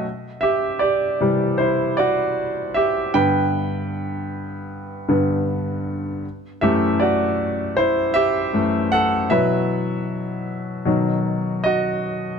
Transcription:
<<
  \new Staff \with { instrumentName = "Grand piano" } { \time 4/4 \key c \lydian \tempo 4 = 78 r8 <g' e''>8 <g' d''>4 <e' c''>8 <fis' d''>4 <g' e''>8 | <b' g''>4 r2. | r8 <g' e''>8 <fis' d''>4 <e' c''>8 <g' e''>4 <a' fis''>8 | <b' e''>4 r2 <fis' dis''>4 | }
  \new Staff \with { instrumentName = "Grand piano" } { \clef bass \time 4/4 \key c \lydian r4. <c e g>8 r2 | <g, d b>2~ <g, d b>8 <g, d b>8 r4 | r8 <fis, e a>4. r4 <fis, e a>8 r8 | <b, e fis>2 <b, dis fis>2 | }
>>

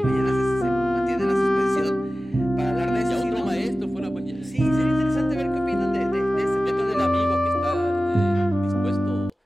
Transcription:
<<
  \new Staff \with { instrumentName = "Alto saxophone" } { \time 4/4 \key g \phrygian \tempo 4 = 52 g'8 f'8 g'8. r16 f'4. r8 | \tuplet 3/2 { ees'4 f'8~ f'8 g'4 d''4 f'8~ f'8 d'4 } | }
  \new Staff \with { instrumentName = "Grand piano" } { \time 4/4 \key g \phrygian c,8 b8 g8 d'8 c,8 b8 g8 d'8 | c,8 c'8 g8 ees'8 f,8 <d' f'>8 g,8 <b f'>8 | }
>>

